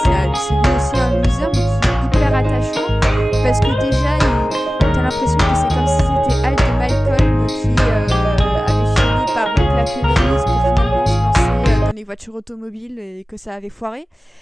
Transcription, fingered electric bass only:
X:1
M:4/4
L:1/16
Q:"Swing 16ths" 1/4=101
K:Ab
V:1 name="Fingered electric bass" clef=bass
D,,2 z D,,3 B,,,4 A,,,2 B,,,2 A,,,2- | A,,,2 z A,,,3 A,,,4 C,,4 z2 | E,,2 z E,,3 E,,4 C,,2 B,,,2 G,,,2 | A,,,2 z A,,,3 B,,,4 A,,,4 z2 |
D,,2 z D,,3 B,,,4 A,,,2 B,,,2 A,,,2 |]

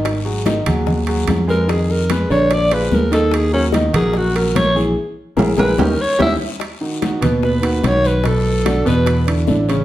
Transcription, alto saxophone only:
X:1
M:4/4
L:1/8
Q:1/4=146
K:Ebm
V:1 name="Alto saxophone"
z6 z B | A B c d =d c B =A | A D z A G B d z | z3 c B d _f z |
[K:B] z4 B2 c B | =A3 B2 z3 |]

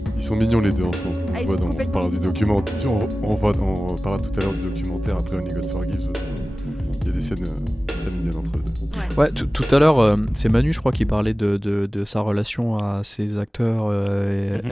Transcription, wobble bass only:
X:1
M:4/4
L:1/8
Q:"Swing 16ths" 1/4=138
K:F#dor
V:1 name="Wobble bass" clef=bass
z4 E,,4 | E,,2 E,,4 G,,,2 | F,,,4 A,,,4 | A,,,2 G,,,4 F,,,2 |
F,,,4 A,,,4 | A,,,2 F,,,3 F,,,3 | C,, z C,, z4 z |]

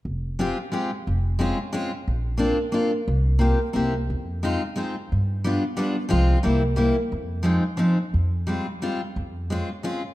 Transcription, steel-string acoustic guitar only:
X:1
M:3/4
L:1/8
Q:1/4=178
K:Fm
V:1 name="Steel-string acoustic guitar"
z2 [A,CFG] z [A,CFG] z | z2 [A,CDF] z [A,CDF] z | z2 [B,C=DF] z [B,CDF] z | z2 [B,CFG] z [B,C=EG] z |
z2 [A,CEF] z [A,CEF] z | z2 [G,=B,=DF] z [G,B,DF] z | [F,A,CF]2 [G,B,C=E] z [G,B,CE] z | z2 [F,A,CE] z [F,A,CE] z |
z2 [G,A,CF] z [G,A,CF] z | z2 [A,CDF] z [A,CDF] z |]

